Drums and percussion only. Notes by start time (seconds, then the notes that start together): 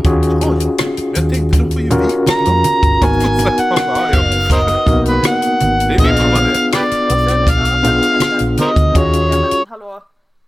0.04 kick, closed hi-hat, muted conga
0.23 closed hi-hat
0.41 closed hi-hat, muted conga
0.60 closed hi-hat
0.78 cross-stick, closed hi-hat, high conga
0.97 closed hi-hat
1.15 closed hi-hat
1.34 closed hi-hat
1.53 kick, closed hi-hat, muted conga
1.71 closed hi-hat
1.90 closed hi-hat, low conga
2.09 closed hi-hat
2.27 cross-stick, closed hi-hat, high conga
2.45 closed hi-hat
2.64 closed hi-hat, high conga
2.83 kick, closed hi-hat
3.02 kick, closed hi-hat, muted conga
3.20 cross-stick, closed hi-hat
3.39 closed hi-hat, muted conga
3.58 closed hi-hat
3.76 cross-stick, closed hi-hat, high conga
3.95 closed hi-hat
4.13 kick, closed hi-hat
4.31 closed hi-hat
4.50 kick, closed hi-hat, muted conga
4.68 closed hi-hat
4.86 kick, closed hi-hat, low conga
5.05 closed hi-hat
5.23 cross-stick, closed hi-hat, high conga
5.42 closed hi-hat
5.60 closed hi-hat, high conga
5.80 closed hi-hat
5.98 kick, closed hi-hat
6.16 cross-stick, closed hi-hat
6.35 closed hi-hat, muted conga
6.54 closed hi-hat
6.72 cross-stick, closed hi-hat, high conga
6.91 closed hi-hat
7.09 closed hi-hat
7.28 cross-stick, closed hi-hat
7.47 kick, closed hi-hat, muted conga
7.65 closed hi-hat
7.84 closed hi-hat, low conga
8.02 closed hi-hat
8.20 cross-stick, closed hi-hat, high conga
8.39 closed hi-hat
8.57 closed hi-hat, high conga
8.76 kick, closed hi-hat
8.95 kick, closed hi-hat
9.13 closed hi-hat
9.32 closed hi-hat, muted conga
9.51 closed hi-hat